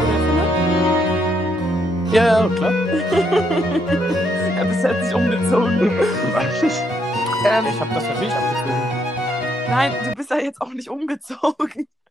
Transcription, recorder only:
0.02 1.84 D#4 medium
2.11 2.37 A#4 medium
2.35 2.48 G#4 medium
2.49 2.61 A#4 medium
2.62 2.86 B4 medium
2.87 3.01 C#5 medium
2.99 3.14 D#5 medium
3.12 3.27 F5 medium
3.25 3.50 F#5 medium
3.50 3.56 F5 medium
3.62 3.68 D#5 medium
3.87 3.99 C#5 medium
4.00 4.12 B4 medium
4.13 4.26 C#5 medium
4.25 4.52 D#5 medium
4.50 4.66 F5 medium
4.64 4.88 D#5 medium
4.89 5.04 C#5 medium
5.02 5.14 D#5 medium
5.15 5.29 C#5 medium
5.27 5.39 B4 medium
5.39 5.67 A#4 medium
5.65 5.77 C#5 medium
5.77 5.88 B4 medium
5.89 6.16 A#4 medium
5.89 5.93 B4 medium
6.14 6.41 D#5 medium
6.40 6.53 C#5 medium
6.51 6.65 D#5 medium
6.64 6.88 F5 medium
6.89 7.00 F#5 medium
7.01 7.15 G#5 medium
7.13 7.25 A#5 medium
7.26 7.52 B5 medium
7.52 7.58 A#5 medium
7.64 7.70 G#5 medium
7.90 8.02 F#5 medium
8.03 8.15 F5 medium
8.16 8.21 F#5 medium
8.29 8.54 G#5 medium
8.54 8.60 A#5 medium
8.66 8.94 G#5 medium
8.92 9.04 F#5 medium
9.05 9.10 G#5 medium
9.17 9.32 F#5 medium
9.30 9.41 F5 medium
9.42 9.66 D#5 medium
9.67 9.73 F#5 medium
9.79 9.85 F5 medium
9.93 10.13 D#5 medium

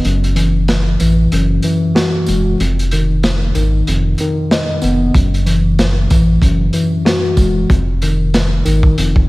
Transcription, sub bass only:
0.05 0.96 F#1 loud
1.00 1.27 A1 medium
1.32 1.59 F#1 loud
2.28 2.54 E1 medium
2.60 3.51 F1 loud
3.55 3.82 G#1 loud
3.87 4.14 F1 medium
4.83 5.10 F1 medium
5.15 6.06 F#1 loud
6.11 6.37 A1 medium
6.42 6.69 F#1 loud
7.37 7.64 E1 medium
7.70 8.62 F1 loud
8.66 8.92 G#1 loud
8.98 9.24 F1 medium

